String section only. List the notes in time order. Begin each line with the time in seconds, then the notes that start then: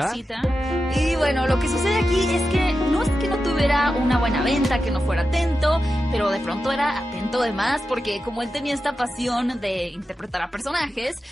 0.44 A#3
0.93 D#4 G#4 C5
1.97 C#5
4.64 A#3
4.71 D#4
4.82 G#4
4.89 C5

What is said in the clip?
grasita. Y bueno, lo que sucede aquí es que no es que no tuviera una buena venta, que no fuera atento, pero de pronto era atento de más, porque como él tenía esta pasión de interpretar a personajes,